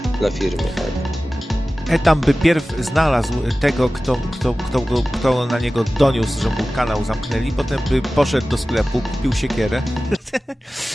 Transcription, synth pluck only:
X:1
M:4/4
L:1/8
Q:"Swing 16ths" 1/4=165
K:Amix
V:1 name="Synth pluck" clef=bass
B, z2 F,2 F,3 | A,2 B, z2 F,2 F, | z2 A,2 B, z2 F,- | F, F,3 A,2 B, z |
z F,2 F,3 A,2 | B, z2 F,2 F,3 | z F,3 A,2 B, z |]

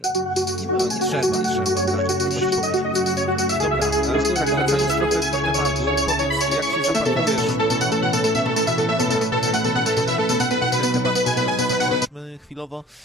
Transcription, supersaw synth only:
X:1
M:4/4
L:1/16
Q:1/4=139
K:F#dor
V:1 name="Supersaw synth"
f F f F F z F F g F g F F f F F | c F c F F z F F d F d F F c F F | e G e G G z G G f G f G G e G G | g c g c c z c c a c b c c c' c c |
e A e A A z A A f A f A A e A A | e A e A A z A A f A f A A e A A | f B f B B z B B g B g B B f B B |]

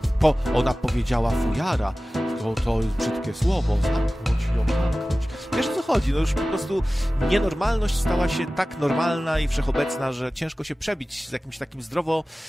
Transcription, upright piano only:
X:1
M:4/4
L:1/16
Q:"Swing 16ths" 1/4=71
K:Am
V:1 name="Upright piano"
z2 [EGBe] z3 [EGBe] z3 [EGBe] z3 [EGBe] z | z2 [EAce] z3 [EAce] [EAce] z2 [EAce] z3 [EAce] z | z2 [EGBe] z3 [EGBe] z3 [EGBe] z3 [EGBe] z |]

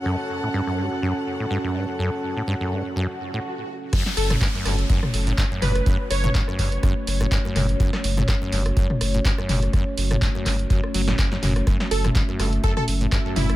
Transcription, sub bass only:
X:1
M:4/4
L:1/8
Q:"Swing 16ths" 1/4=124
K:F#phr
V:1 name="Sub bass" clef=bass
z8 | z8 | z F,,, z F,,, z F,,, z F,,, | z F,,, z F,,, z F,,, z F,,, |
z F,,, z F,,, z F,,, z F,,, | z F,,, z F,,, z F,,, z F,,, | z F,,, z F,,, z F,,, z F,,, |]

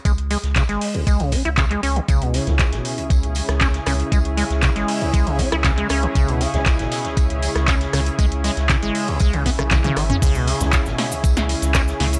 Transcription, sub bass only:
X:1
M:4/4
L:1/16
Q:1/4=118
K:C#m
V:1 name="Sub bass" clef=bass
C,,2 z C,, z G,,, z2 C,,2 z C,,2 z C,, z | C,,2 z C,, z G,,, z2 C,,2 z C,,2 z C,, z | C,,2 z C,, z G,,, z2 C,,2 z C,,2 z C,, z | C,,2 z C,, z G,,, z2 C,,2 z C,,2 z C,, z |
C,,2 z C,, z G,,, z2 C,,2 z B,,,2 z G,,, z | C,,2 z C,, z G,,, z2 C,,2 z C,,2 z C,, z |]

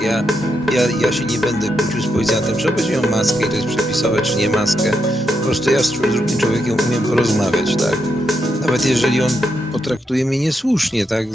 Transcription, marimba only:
X:1
M:4/4
L:1/16
Q:"Swing 16ths" 1/4=120
K:C#dor
V:1 name="Marimba"
G, D, z B, B, z D, D z2 D B, G, D, z B, | B, z D, D z2 D B, G, D, z B, B, z D, D | z2 D B, G, D, z B, B, z D, D z2 D B, | G, D, z B, B, z D, D z2 D B, G, D, z B, |
B, z D, D z2 D B, G, D, z D z4 |]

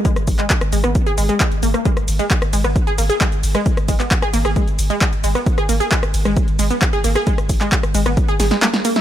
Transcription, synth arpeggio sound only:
X:1
M:4/4
L:1/16
Q:1/4=133
K:G#m
V:1 name="Synth arpeggio sound"
G, z2 G, z2 G, B, z G G, G, G, z A, A, | G, z2 G, z2 G, B, z G A, G G, z2 G, | z2 G, B, z G A, G G, z2 G, z2 G, B, | z G A, G G, z2 G, z2 G, B, z G A, G |
G, z2 G, z2 G, B, z G G G, A, z A, E |]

